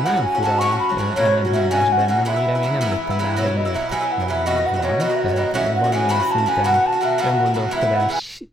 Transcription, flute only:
0.04 F#5
0.25 G#5
0.42 A5
0.59 C#6
0.80 B5
1.16 C#5
1.53 E5
1.71 G#5
1.92 F#5
2.10 F#5
2.28 E5
3.38 C#5
3.57 D#5
3.74 E5
3.91 G#5
4.12 F#5
4.29 E5
4.46 D#5
4.66 F#5
4.83 C#5
5.01 D#5
5.16 E5
5.21 D#5
5.33 C#5
5.39 D#5
5.56 E5
5.76 F#5
5.94 G#5
6.11 B5
6.32 A5
6.49 G#5
6.67 F#5
6.86 A5
7.04 E5
7.21 F#5
7.76 E5
7.96 F#5
8.13 G#5

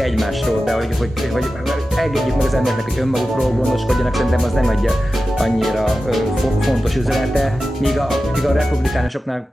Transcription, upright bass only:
Already playing: C#2
0.31 B1
0.55 C#2
1.42 C#2
1.91 A1
2.29 F#1
2.53 A1
3.40 A1
3.90 F#1
4.27 D#2
4.52 F#1
5.38 G1
5.88 G#1
6.25 F#1
6.50 G#1
7.36 G#1
7.61 C2
7.86 C#2
8.24 B1
8.48 C#2

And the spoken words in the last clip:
egymásról, de hogy, hogy, hogy engedjük meg az embereknek, hogy önmagukról gondoskodjanak, szerintem az nem egy annyira ö, fontos üzenete, míg a, míg a republikánusoknál